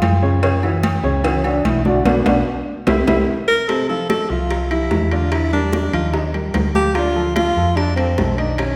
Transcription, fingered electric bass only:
0, 0, Header, 1, 2, 480
1, 0, Start_track
1, 0, Tempo, 407886
1, 506, Time_signature, 4, 2, 24, 8
1, 10301, End_track
2, 0, Start_track
2, 0, Title_t, "Fingered electric bass"
2, 0, Program_c, 0, 33
2, 20, Note_on_c, 0, 42, 102
2, 1149, Note_off_c, 0, 42, 0
2, 1218, Note_on_c, 0, 37, 96
2, 1892, Note_off_c, 0, 37, 0
2, 1939, Note_on_c, 0, 35, 107
2, 2386, Note_off_c, 0, 35, 0
2, 2418, Note_on_c, 0, 35, 99
2, 2598, Note_off_c, 0, 35, 0
2, 2660, Note_on_c, 0, 35, 102
2, 2838, Note_off_c, 0, 35, 0
2, 3378, Note_on_c, 0, 36, 108
2, 3557, Note_off_c, 0, 36, 0
2, 3616, Note_on_c, 0, 36, 117
2, 3796, Note_off_c, 0, 36, 0
2, 5060, Note_on_c, 0, 36, 83
2, 5734, Note_off_c, 0, 36, 0
2, 5781, Note_on_c, 0, 40, 89
2, 6911, Note_off_c, 0, 40, 0
2, 6980, Note_on_c, 0, 39, 89
2, 7655, Note_off_c, 0, 39, 0
2, 7701, Note_on_c, 0, 38, 84
2, 8832, Note_off_c, 0, 38, 0
2, 8904, Note_on_c, 0, 41, 90
2, 9578, Note_off_c, 0, 41, 0
2, 9624, Note_on_c, 0, 35, 90
2, 10301, Note_off_c, 0, 35, 0
2, 10301, End_track
0, 0, End_of_file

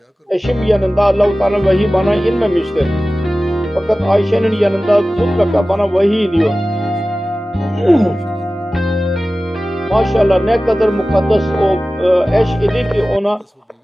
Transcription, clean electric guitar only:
0, 0, Header, 1, 2, 480
1, 0, Start_track
1, 0, Key_signature, -3, "minor"
1, 0, Tempo, 789474
1, 271, Time_signature, 12, 3, 24, 8
1, 8004, End_track
2, 0, Start_track
2, 0, Title_t, "Clean electric guitar"
2, 0, Program_c, 0, 27
2, 263, Note_on_c, 0, 48, 76
2, 268, Note_on_c, 0, 55, 86
2, 272, Note_on_c, 0, 58, 94
2, 274, Note_on_c, 0, 63, 90
2, 411, Note_off_c, 0, 48, 0
2, 413, Note_off_c, 0, 55, 0
2, 415, Note_off_c, 0, 58, 0
2, 416, Note_off_c, 0, 63, 0
2, 978, Note_on_c, 0, 63, 49
2, 991, Note_on_c, 0, 58, 41
2, 1001, Note_on_c, 0, 55, 37
2, 1128, Note_off_c, 0, 63, 0
2, 1134, Note_off_c, 0, 58, 0
2, 1139, Note_off_c, 0, 55, 0
2, 1225, Note_on_c, 0, 48, 56
2, 1234, Note_on_c, 0, 55, 53
2, 1238, Note_on_c, 0, 58, 51
2, 1246, Note_on_c, 0, 63, 61
2, 1371, Note_off_c, 0, 48, 0
2, 1376, Note_off_c, 0, 55, 0
2, 1377, Note_off_c, 0, 58, 0
2, 1381, Note_off_c, 0, 63, 0
2, 1705, Note_on_c, 0, 48, 63
2, 1712, Note_on_c, 0, 55, 60
2, 1714, Note_on_c, 0, 58, 58
2, 1720, Note_on_c, 0, 63, 69
2, 1851, Note_off_c, 0, 48, 0
2, 1854, Note_off_c, 0, 55, 0
2, 1855, Note_off_c, 0, 58, 0
2, 1858, Note_off_c, 0, 63, 0
2, 2422, Note_on_c, 0, 63, 45
2, 2431, Note_on_c, 0, 58, 52
2, 2441, Note_on_c, 0, 55, 41
2, 2569, Note_off_c, 0, 63, 0
2, 2574, Note_off_c, 0, 58, 0
2, 2579, Note_off_c, 0, 55, 0
2, 3141, Note_on_c, 0, 53, 83
2, 3149, Note_on_c, 0, 60, 83
2, 3153, Note_on_c, 0, 63, 87
2, 3156, Note_on_c, 0, 68, 84
2, 3289, Note_off_c, 0, 53, 0
2, 3293, Note_off_c, 0, 60, 0
2, 3294, Note_off_c, 0, 63, 0
2, 3296, Note_off_c, 0, 68, 0
2, 3859, Note_on_c, 0, 68, 50
2, 3872, Note_on_c, 0, 63, 45
2, 3877, Note_on_c, 0, 60, 37
2, 4007, Note_off_c, 0, 68, 0
2, 4014, Note_off_c, 0, 63, 0
2, 4016, Note_off_c, 0, 60, 0
2, 4105, Note_on_c, 0, 53, 45
2, 4111, Note_on_c, 0, 60, 57
2, 4118, Note_on_c, 0, 63, 58
2, 4125, Note_on_c, 0, 68, 51
2, 4250, Note_off_c, 0, 53, 0
2, 4253, Note_off_c, 0, 60, 0
2, 4257, Note_off_c, 0, 63, 0
2, 4260, Note_off_c, 0, 68, 0
2, 4582, Note_on_c, 0, 53, 68
2, 4585, Note_on_c, 0, 60, 67
2, 4590, Note_on_c, 0, 63, 75
2, 4596, Note_on_c, 0, 68, 76
2, 4729, Note_off_c, 0, 53, 0
2, 4730, Note_off_c, 0, 60, 0
2, 4733, Note_off_c, 0, 63, 0
2, 4736, Note_off_c, 0, 68, 0
2, 5304, Note_on_c, 0, 68, 54
2, 5316, Note_on_c, 0, 63, 44
2, 5323, Note_on_c, 0, 60, 39
2, 5450, Note_off_c, 0, 68, 0
2, 5456, Note_off_c, 0, 63, 0
2, 5459, Note_off_c, 0, 60, 0
2, 6028, Note_on_c, 0, 48, 77
2, 6032, Note_on_c, 0, 58, 76
2, 6035, Note_on_c, 0, 63, 80
2, 6038, Note_on_c, 0, 67, 95
2, 6171, Note_off_c, 0, 48, 0
2, 6174, Note_off_c, 0, 58, 0
2, 6175, Note_off_c, 0, 63, 0
2, 6177, Note_off_c, 0, 67, 0
2, 6740, Note_on_c, 0, 67, 55
2, 6755, Note_on_c, 0, 63, 51
2, 6761, Note_on_c, 0, 58, 44
2, 6887, Note_off_c, 0, 67, 0
2, 6895, Note_off_c, 0, 63, 0
2, 6898, Note_off_c, 0, 58, 0
2, 6974, Note_on_c, 0, 48, 56
2, 6980, Note_on_c, 0, 58, 61
2, 6987, Note_on_c, 0, 63, 70
2, 6993, Note_on_c, 0, 67, 74
2, 7124, Note_off_c, 0, 48, 0
2, 7127, Note_off_c, 0, 58, 0
2, 7131, Note_off_c, 0, 63, 0
2, 7134, Note_off_c, 0, 67, 0
2, 7453, Note_on_c, 0, 48, 67
2, 7461, Note_on_c, 0, 58, 81
2, 7465, Note_on_c, 0, 63, 74
2, 7470, Note_on_c, 0, 67, 80
2, 7604, Note_off_c, 0, 48, 0
2, 7608, Note_off_c, 0, 58, 0
2, 7609, Note_off_c, 0, 63, 0
2, 7612, Note_off_c, 0, 67, 0
2, 8004, End_track
0, 0, End_of_file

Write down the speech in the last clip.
eşim yanında Allah-u Teala vahiy bana inmemiştir. Fakat Ayşe'nin yanında mutlaka bana vahiy iniyor. Maşallah ne kadar mukaddes o e, eş idi ki ona